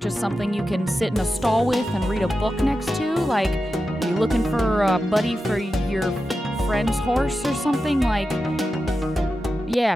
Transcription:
Already playing: C#3 F3 A#3 F4
0.02 A#1, high tom
0.16 A#2
0.30 A#1 C#3, mid tom
0.45 A#3
0.59 C#2 F4, mid tom
0.73 C#5, mid tom
0.87 C#2 A#5, floor tom
1.02 F6, floor tom
1.16 G#1 D#3 F#3 G#3 B3 D#4 F#4 G#4, kick, closed hi-hat, crash
1.45 G#1 G#3 B3 D#4 G#4, closed hi-hat
1.59 G#1 F#5
1.73 G#3 B3 D#4 G#4 A#4 B5, snare, closed hi-hat
1.87 G#1 G#6
2.02 G#3 B3 D#4 G#4 B5, kick, open hi-hat
2.16 G#2 F#5
2.30 G#1 G#3 B3 D#4 G#4, kick, closed hi-hat
2.45 B3
2.59 G#2 F#3 G#3 B3 D#4 G#4, kick, closed hi-hat
2.73 B3
2.87 G#1 G#3 B3 D#4 F#4 G#4, snare, closed hi-hat
3.02 F#5
3.16 C#2 G#3 B3 D#4 G#4 B5, open hi-hat
3.31 G#6
3.45 D#2 D#3 F#3 A#3 D#4 F#4 F5, kick, closed hi-hat
3.73 D#2 F#3 A#3 D#4 F4 F#4, closed hi-hat
3.88 D#2 D#5
4.02 F#3 A#3 D#4 G#4 F#5, snare, closed hi-hat
4.16 D#2 F6
4.30 F#3 A#3 D#4 F#4 F#5, kick, open hi-hat
4.45 D#3 D#5
4.59 D#2 F#3 A#3 D#4 F4 F#4, kick, closed hi-hat
4.73 F#3
4.88 D#3 F#3 A#3 D#4 F#4, closed hi-hat
5.02 F#3
5.16 D#2 F#3 A#3 D#4 F4, snare, closed hi-hat
5.30 D#5
5.45 B1 F#3 A#3 D#4 F#4 F#5, open hi-hat
5.59 F6
5.73 C#2 C#3 F3 G#3 A#3 C#4 F4, kick, closed hi-hat
6.02 C#2 F3 A#3 C#4 F4 G#4, closed hi-hat
6.16 C#2 C#5
6.30 F3 A#3 C#4 F4 A#4 A#5, snare, closed hi-hat
6.45 C#2 G#6
6.59 F3 A#3 C#4 F4 A#5, kick, open hi-hat
6.73 C#3 C#5
6.87 C#2 F3 A#3 C#4 G#4, kick, closed hi-hat
7.02 A#3
7.16 C#3 F3 A#3 C#4 F4, kick, closed hi-hat
7.30 A#3
7.45 C#2 F3 A#3 C#4 F4 F#4 G#4, snare, closed hi-hat
7.59 C#5
7.73 D#2 D#3 F#3 A#3 D#4 F#4 F#5, open hi-hat
7.88 F6
8.02 D#3 D#4, kick, closed hi-hat
8.30 D#2 F#3 A#3 D#4 F4 F#4, closed hi-hat
8.45 D#2 D#5
8.59 F#3 A#3 D#4 F#4 F#5, snare, closed hi-hat
8.73 D#2 F6
8.88 F#3 A#3 D#4 F#4 F#5, kick, open hi-hat
9.02 D#3 D#5
9.16 D#2 F#3 A#3 D#4 F4, kick, closed hi-hat
9.30 F#3
9.44 D#3 F#3 A#3 D#4 F#4, kick, closed hi-hat
9.59 F#3

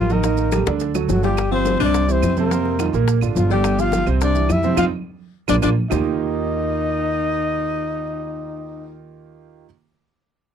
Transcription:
Already playing: A1 F3 F4
0.10 D#3 A#3 D#4 A#4 D#5, high bongo, high conga, maracas
0.23 D#3 D#4 D#5, high bongo, high conga, maracas
0.37 high bongo, high conga, maracas
0.52 G3 G4 A4, high bongo, high conga, claves, maracas
0.66 D2 D3 D4 D5, high bongo, high conga, maracas
0.80 high bongo, high conga, maracas
0.95 F#3 F#4 A4, low bongo, high conga, claves, maracas
1.08 G1 F#3 F#4 A4, low bongo, high conga, maracas
1.23 F3 G3 F4 G4, low bongo, high conga, maracas
1.37 high bongo, claves, maracas
1.51 F3 C4 F4 G4 C5, high bongo, high conga
1.65 high bongo, high conga, maracas
1.79 C2 C3 C4 D4 C5, high conga, claves, maracas
1.84 D5
1.94 high bongo, high conga, maracas
2.08 E3 C4 E4 G4 C5, high bongo, high conga, maracas
2.22 F2, high bongo, low bongo, high conga, claves, maracas
2.37 C3 A#3 C4 A#4 C5, high bongo, high conga, maracas
2.51 C3 C4 C5, high bongo, high conga, maracas
2.65 high bongo, high conga
2.79 D#3 D#4 F4, high bongo, high conga, claves, maracas
2.93 A#1 A#2 A#3 A#4, high conga, maracas
3.08 high bongo, high conga, maracas
3.21 G#1 D3 D4 F4, high bongo, high conga, claves, maracas
3.35 G1 F3 F4, high bongo, low bongo, high conga, maracas
3.50 D3 G3 D4 G4 D5, high bongo, high conga, maracas
3.64 high bongo, high conga, claves, maracas
3.78 F3 F4 G4 F5, high bongo, maracas
3.92 high bongo, high conga, maracas
4.06 C2 C3 C4 C5, high conga, claves, maracas
4.20 D4 D5, high bongo, high conga, maracas
4.34 E3 E4 G4, high bongo, high conga, maracas
4.49 F2 E4 E5, high bongo, low bongo, high conga, claves, maracas
4.63 C3 C4 C5, high bongo, high conga, maracas
4.77 F2 C4 D#4 F4 F5, low bongo, high conga, claves, maracas
5.48 A#1 A#3 D4 F4 D5, low bongo, high conga, claves, maracas
5.62 A#1 A#3 D4 F4 D5, low bongo, high conga, claves, maracas
5.90 D#2 D#3 A#3 D#4 F4 G4 D#5, low bongo, low conga, claves, maracas

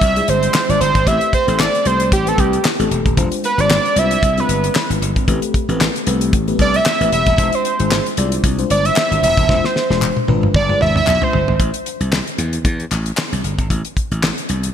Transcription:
Already playing: E5
0.01 C2, kick, closed hi-hat
0.16 G#3 D4 F4 G#4, closed hi-hat
0.28 G1 C5, closed hi-hat
0.43 closed hi-hat
0.54 snare, clap
0.68 G#1 G#3 D4 F4 C5 D5, closed hi-hat
0.80 G1 C5, closed hi-hat
0.95 G#1, kick, closed hi-hat
1.06 A1 A3 C4 G4 B4 E5, kick, closed hi-hat
1.21 closed hi-hat
1.33 C5, kick, closed hi-hat
1.47 A1 A3 C4 G4 A4, closed hi-hat
1.59 D5, snare, clap
1.75 closed hi-hat
1.85 C2 A3 C4 G4 B4 C5, closed hi-hat
2.00 closed hi-hat
2.12 A1 G4, kick, closed hi-hat
2.26 A3 C4 G4 A4 B4, closed hi-hat
2.38 C2 G4, kick, closed hi-hat
2.53 closed hi-hat
2.65 snare, clap
2.79 A1 A3 C4 G4 A4, closed hi-hat
2.91 E1, closed hi-hat
3.06 D#1, kick, closed hi-hat
3.17 E1 G#3 D4 F4 C5, kick, closed hi-hat
3.32 closed hi-hat
3.44 B4, closed hi-hat
3.58 G#1 G#3 D4 F4 C5 D5, closed hi-hat
3.70 snare, clap
3.85 closed hi-hat
3.95 C2 G#3 D4 F4 C5 E5, closed hi-hat
4.11 closed hi-hat
4.23 C2, kick, closed hi-hat
4.37 G#3 C4 D4 F4 B4, closed hi-hat
4.49 G1, closed hi-hat
4.64 closed hi-hat
4.75 snare, clap
4.90 G#1 G#3 D4 F4 B4, closed hi-hat
5.02 G1, closed hi-hat
5.16 G#1, kick, closed hi-hat
5.28 A1 A3 C4 G4 B4, kick, closed hi-hat
5.42 closed hi-hat
5.54 kick, closed hi-hat
5.69 A1 A3 C4 G4 B4, closed hi-hat
5.81 snare, clap
5.96 closed hi-hat
6.07 C2 A3 C4 G4 B4, closed hi-hat
6.21 closed hi-hat
6.33 A1, kick, closed hi-hat
6.48 A3 B3 G4 B4, closed hi-hat
6.54 C4
6.59 C2 D5, kick, closed hi-hat
6.74 E5, closed hi-hat
6.86 snare, clap
7.00 A1 A3 C4 G4 B4, closed hi-hat
7.12 E1 E5, closed hi-hat
7.26 D#1, kick, closed hi-hat
7.38 E1 G#3 D4 F4 C5, kick, closed hi-hat
7.53 C5, closed hi-hat
7.65 closed hi-hat
7.79 G#1 G#3 D4 F4 G#4, closed hi-hat
7.91 snare, clap
8.06 closed hi-hat
8.17 C2 G#3 D4 F4 D5, closed hi-hat
8.32 closed hi-hat
8.44 C2, kick, closed hi-hat
8.58 G#3 D4 F4 C5, closed hi-hat
8.70 G1 D5, closed hi-hat
8.85 E5, closed hi-hat
8.96 snare, clap
9.11 G#1 G#3 D4 F4 C5, closed hi-hat
9.23 E1 E5, closed hi-hat
9.37 D#1, kick, closed hi-hat
9.49 E1 G#3 D4 F4 C5, kick, snare
9.64 C5, snare
9.76 snare
9.90 E1 G#3 D4 F4 C5, snare
10.02 clap, high tom
10.17 high tom
10.27 G#1 G#3 D4 F4 B4, high tom
10.43 mid tom
10.54 G1 D5, kick, mid tom
10.69 G#3 D4 F4 C5, mid tom
10.80 G#1 E5, mid tom
10.96 E5, mid tom
11.07 B1 E5, clap, mid tom
11.21 G#3 D4 F4 C5, floor tom
11.33 G1, floor tom
11.48 G#1, floor tom
11.60 A1, kick, closed hi-hat
11.74 closed hi-hat
11.86 closed hi-hat
12.00 C2, closed hi-hat
12.12 snare, clap
12.27 closed hi-hat
12.38 E2, closed hi-hat
12.53 closed hi-hat
12.65 E2, kick, closed hi-hat
12.80 closed hi-hat
12.91 A1, clap, closed hi-hat
13.06 closed hi-hat
13.17 snare, clap
13.32 C2, closed hi-hat
13.44 G1, closed hi-hat
13.59 G#1, kick, closed hi-hat
13.70 A1, kick, closed hi-hat
13.85 closed hi-hat
13.97 kick, closed hi-hat
14.11 A1, closed hi-hat
14.23 snare, clap
14.38 closed hi-hat
14.49 C2, closed hi-hat
14.63 closed hi-hat

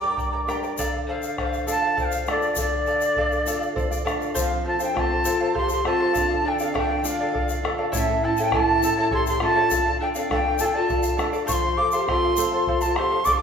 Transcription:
Already playing: G2 D4 G4 A#4 A#5 D6
0.01 A#4 D5 A#5
0.17 A#4 D5 G5 A#5, bombo low, shaker
0.33 A#4 D5 A#5, bombo rim
0.47 D4 G4 A#4 D5 G5 A#5, bombo rim, shaker
0.63 A#4 D5 A#5, shaker
0.78 D3 A4 D5 F5, bombo rim, bombo low, shaker
0.93 D5 F5
1.07 A4 C5 D5 F5, bombo rim
1.23 D5 F5, bombo rim, shaker
1.38 A4 C5 D5 F5, bombo rim, bombo low
1.53 D5 F5, shaker
1.67 D4 F4 A4 D5 F5, shaker
1.71 A5
1.82 D5 F5
1.97 A4 C5 D5 F5 G5, bombo low, shaker
2.05 F5
2.11 D5 F5, bombo rim, shaker
2.26 D4 F4 A4 D5 F5, bombo rim, shaker
2.42 D5 F5, shaker
2.56 D3 A4 D5 F5, bombo low, shaker
2.61 D5
2.73 D5 F5
2.86 A4 D5 F5, bombo rim, shaker
3.01 D5 F5, shaker
3.17 A4 D5 F5, bombo low
3.31 D5 F5, shaker
3.46 D4 F4 A4 D5 F5, bombo rim, shaker
3.61 D5 F5, bombo rim, shaker
3.76 A4 C5 D5 F5, bombo low, shaker
3.90 D5 F5, shaker
4.05 D4 F4 A4 D5 F5, bombo rim, shaker
4.20 D5 F5, shaker
4.34 F3 A4 C5 F5, bombo rim, bombo low, shaker
4.39 C4 F5
4.49 C5 F5
4.64 F4 A4 C5 F5 A5
4.80 D4 A4 C5 F5 G5, shaker
4.94 C4 F4 A4 C5 F5, bombo rim, bombo low
4.99 A5
5.10 C5 F5
5.25 C4 F4 A4 C5 F5, shaker
5.40 A4 C5 F5
5.54 G4 A4 C5 F5 C6, bombo low
5.69 G4 C5 F5, bombo rim, shaker
5.73 C6
5.85 C4 F4 A4 C5 F5 A5, bombo rim
6.00 A4 C5 F5, bombo rim
6.13 D3 A4 D5 F5, bombo rim, bombo low, shaker
6.28 D5 F5
6.45 D4 A4 D5 F5 G5
6.59 C4 A4 D5 F5, shaker
6.64 F5
6.74 D4 F4 A4 D5 F5, bombo rim, bombo low
6.78 G5
6.88 D5 F5
7.03 D4 F4 A4 D5 F5, shaker
7.20 A4 D5 F5
7.33 A4 D5 F5, bombo low
7.49 D5 F5, bombo rim, shaker
7.63 D4 F4 A4 D5 F5, bombo rim
7.78 A4 D5 F5, bombo rim
7.92 A2 C#4 E4 A4 C#5 E5 F5 A5, bombo rim, bombo low, shaker
7.98 E5
8.08 E4 A4 A5
8.23 E4 A4 E5 A5
8.36 C#4 E4 A4 A5, shaker
8.40 C#5 E5 G5
8.52 C#4 E4 A4 E5 A5, bombo rim, bombo low
8.69 E4 A4 A5
8.83 C#4 E4 A4 E5 A5, shaker
8.97 E4 A4 C#5 E5 A5
9.11 E4 G4 A4 C#5 E5 A5 C6, bombo low
9.26 E4 G4 A4 A5 C6, bombo rim, shaker
9.40 C#4 E4 F4 A4 E5 A5, bombo rim
9.56 E4 A4 C#5 E5 A5, bombo rim
9.70 D3 A4 D5 F5, bombo rim, bombo low, shaker
9.85 D5 F5
10.00 D4 A4 D5 F5 G5
10.14 C4 A4 D5 F5, bombo rim, shaker
10.29 D4 F4 A4 D5 F5, bombo rim, bombo low
10.33 G5
10.46 D5 F5, bombo rim
10.59 D4 F4 A4 D5 F5 A5, shaker
10.65 D4 G5
10.74 F4 A4 D5 F5 A5
10.88 A4 D5 F5, bombo rim, bombo low, shaker
11.03 D5 F5, bombo rim, shaker
11.17 D4 F4 A4 D5 F5, bombo rim, shaker
11.33 A4 D5 F5, shaker
11.46 F3 F4 A4 C5 F5 C#6, bombo rim, bombo low, shaker
11.53 C6
11.62 C5 F5
11.77 A4 C5 F5 D6
11.91 G4 A4 C5 F5 C6, shaker
12.06 C4 F4 A4 C5 F5 C6, bombo rim, bombo low
12.10 F4
12.24 C5 F5
12.37 C4 F4 A4 C5 F5, shaker
12.53 A4 C5 F5
12.67 A4 C5 F5, bombo low
12.81 F4 C5 F5 A5, bombo rim, shaker
12.96 C4 F4 G4 A4 C5 F5 C6, bombo rim
13.12 A4 C5 F5, bombo rim
13.25 D3 A4 D5 F5 D6, bombo rim, bombo low, shaker
13.32 G4 C6
13.37 D6

